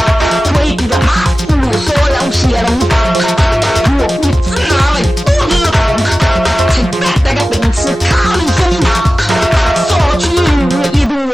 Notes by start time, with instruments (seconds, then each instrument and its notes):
Already playing: analog synth pad F4
0.08 acid bass G2, kick, clap, closed hi-hat, shekere
0.21 acid bass D#2, synth stab F4 G#4 D#5, shekere
0.31 acid bass F3, open hi-hat
0.45 acid bass F2, closed hi-hat, shekere
0.55 acid bass F2, synth stab F4 G#4 C5, kick, closed hi-hat, shekere
0.68 acid bass D#2, low conga, shekere
0.78 acid bass D#2, cross-stick, open hi-hat
0.92 acid bass F2, synth stab F4 G#4 C5, closed hi-hat, shekere
1.02 acid bass G2, kick, clap, closed hi-hat, shekere
1.16 acid bass F3, low conga, shekere
1.26 acid bass F3, synth stab F4 G#4 C5, kick, open hi-hat
1.38 acid bass F3, closed hi-hat, shekere
1.49 acid bass F2, kick, closed hi-hat, shekere
1.63 acid bass G#2, cross-stick, shekere
1.73 acid bass G2, synth stab F4 G#4 A#4, clap, open hi-hat, low conga
1.87 acid bass F2, cross-stick, closed hi-hat, shekere
1.97 acid bass G2, kick, clap, closed hi-hat, shekere
2.10 acid bass D#2, synth stab F4 G#4 D#5, shekere
2.20 acid bass F3, open hi-hat
2.33 acid bass F2, closed hi-hat, shekere
2.44 acid bass F2, synth stab F4 G#4 C5, kick, closed hi-hat, shekere
2.57 acid bass D#2, low conga, shekere
2.67 acid bass D#2, cross-stick, open hi-hat
2.81 acid bass F2, synth stab F4 G#4 C5, closed hi-hat, shekere
2.90 acid bass G2, kick, clap, closed hi-hat, shekere
3.05 acid bass F3, low conga, shekere
3.15 acid bass F3, synth stab F4 G#4 C5, open hi-hat, low conga
3.28 acid bass F3, closed hi-hat, shekere
3.38 acid bass F2, kick, closed hi-hat, shekere
3.52 acid bass G#2, cross-stick, shekere
3.62 acid bass G2, synth stab F4 G#4 A#4, open hi-hat
3.75 acid bass F2, closed hi-hat, shekere
3.85 acid bass G2, kick, clap, closed hi-hat, shekere
3.99 acid bass D#2, synth stab F4 G#4 D#5, shekere
4.09 acid bass F3, open hi-hat
4.23 acid bass F2, closed hi-hat, shekere
4.33 acid bass F2, synth stab F4 G#4 C5, kick, closed hi-hat, shekere
4.46 acid bass D#2, low conga, shekere
4.56 acid bass D#2, cross-stick, open hi-hat
4.70 acid bass F2, synth stab F4 G#4 C5, closed hi-hat, shekere
4.80 acid bass G2, kick, clap, closed hi-hat, shekere
4.93 acid bass F3, low conga, shekere
5.04 acid bass F3, synth stab F4 G#4 C5, kick, open hi-hat
5.17 acid bass F3, closed hi-hat, shekere
5.27 acid bass F2, kick, closed hi-hat, shekere
5.40 acid bass G#2, cross-stick, shekere
5.51 acid bass F1, synth stab F4 G#4 A#4, clap, open hi-hat, low conga
5.64 acid bass F2, cross-stick, closed hi-hat, shekere
5.74 acid bass G2, kick, clap, closed hi-hat, shekere
5.88 acid bass C3, synth stab F4 G#4 D#5, shekere
5.98 acid bass G2, open hi-hat
6.11 acid bass F2, closed hi-hat, shekere
6.21 acid bass F2, synth stab F4 G#4 C5, kick, closed hi-hat, shekere
6.35 acid bass D#2, low conga, shekere
6.45 acid bass D#2, cross-stick, open hi-hat
6.58 acid bass F2, synth stab F4 G#4 C5, closed hi-hat, shekere
6.69 kick, clap, closed hi-hat, shekere
6.82 acid bass F3, low conga, shekere
6.92 acid bass F3, synth stab F4 G#4 C5, open hi-hat, low conga
7.06 acid bass F3, closed hi-hat, shekere
7.16 acid bass F2, kick, closed hi-hat, shekere
7.30 acid bass G#2, cross-stick, shekere
7.40 acid bass G2, synth stab F4 G#4 A#4, open hi-hat
7.53 acid bass F2, closed hi-hat, shekere
7.63 acid bass G2, kick, clap, closed hi-hat, shekere
7.77 acid bass D#2, synth stab F4 G#4 D#5, shekere
7.87 acid bass F3, open hi-hat
8.00 acid bass F2, closed hi-hat, shekere
8.11 acid bass F2, synth stab F4 G#4 C5, kick, closed hi-hat, shekere
8.24 acid bass D#2, low conga, shekere
8.34 acid bass D#2, cross-stick, open hi-hat
8.47 acid bass F2, synth stab F4 G#4 C5, closed hi-hat, shekere
8.58 kick, clap, closed hi-hat, shekere
8.71 acid bass F3, low conga, shekere
8.81 acid bass F3, synth stab F4 G#4 C5, kick, open hi-hat
8.95 acid bass F3, closed hi-hat, shekere
9.05 acid bass F2, kick, closed hi-hat, shekere
9.18 acid bass G#2, cross-stick, shekere
9.29 acid bass G2, synth stab F4 G#4 A#4, clap, open hi-hat, low conga
9.42 acid bass F2, cross-stick, closed hi-hat, shekere
9.52 acid bass G2, kick, clap, closed hi-hat, shekere
9.66 acid bass D#2, synth stab F4 G#4 D#5, shekere
9.76 acid bass F3, open hi-hat
9.89 acid bass F2, closed hi-hat, shekere
10.00 synth stab F4 G#4 C5, kick, closed hi-hat, shekere
10.13 acid bass D#2, low conga, shekere
10.23 acid bass D#2, cross-stick, open hi-hat
10.37 acid bass F2, synth stab F4 G#4 C5, closed hi-hat, shekere
10.47 acid bass G2, kick, clap, closed hi-hat, shekere
10.60 acid bass F3, low conga, shekere
10.71 acid bass F3, synth stab F4 G#4 C5, open hi-hat, low conga
10.84 acid bass F3, closed hi-hat, shekere
10.94 acid bass F2, kick, closed hi-hat, shekere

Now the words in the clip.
回避的马虎路所要泄露，若果只拿来才白带个兵器卡威风，扫去一朵